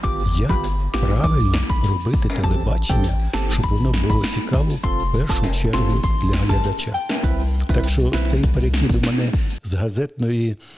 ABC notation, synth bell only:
X:1
M:4/4
L:1/16
Q:1/4=100
K:C
V:1 name="Synth bell"
d' z2 b z2 d' z d' z2 b z4 | a z2 g z2 a z b z2 b z4 | c' z2 a z2 c' z c' z2 a z2 g z | z16 |]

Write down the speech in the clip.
як правильно робити телебачення, щоб воно було цікаво в першу чергу для глядача. Так що цей перехід у мене з газетної